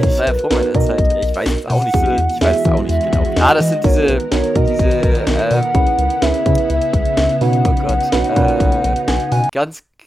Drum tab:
HH |xxxxxxxxxxxxxxox|xxxxxxxxxxxxxxox|xxxxxxxxxxxxxxox|xxxxxxxxxxxxxxox|
SD |----o-------o---|----o-------o---|----o-------o---|----o-------o---|
BD |o-----o-o-------|o-----o---o-----|o-----o-o-o-----|o-----o---o-----|

HH |xxxxxxxxxxxxxxox|
SD |----o-------o---|
BD |o-----o-o-------|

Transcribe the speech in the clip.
Das war ja vor meiner Zeit. Ja, ich weiß jetzt Das auch nicht, wie die, ich weiß jetzt auch nicht genau, wie die. Ah, das sind diese, diese, ähm, oh Gott, äh, ganz